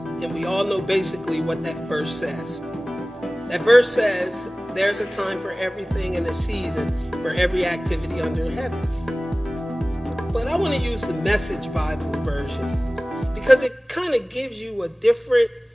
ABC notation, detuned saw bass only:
X:1
M:4/4
L:1/16
Q:"Swing 16ths" 1/4=123
K:Em
V:1 name="Detuned saw bass" clef=bass
E,,3 E,,3 E,,3 E,, z6 | E,,3 E,,3 E,,3 E,, z6 | E,,3 E,,3 E,,3 E,, z6 | E,,3 E,,3 E,,3 E,, z3 E,,, z2 |
E,,3 E,,3 E,,3 E,, z3 E,,, z2 | E,,3 E,,3 E,,3 E,, z3 E,,, z2 | E,,3 E,,3 E,,3 E,, z3 E,,, z2 |]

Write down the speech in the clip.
and we all know basically what that verse says. That verse says, There's a time for everything and a season for every activity under heaven. But I want to use the Message Bible's version because it kind of gives you a different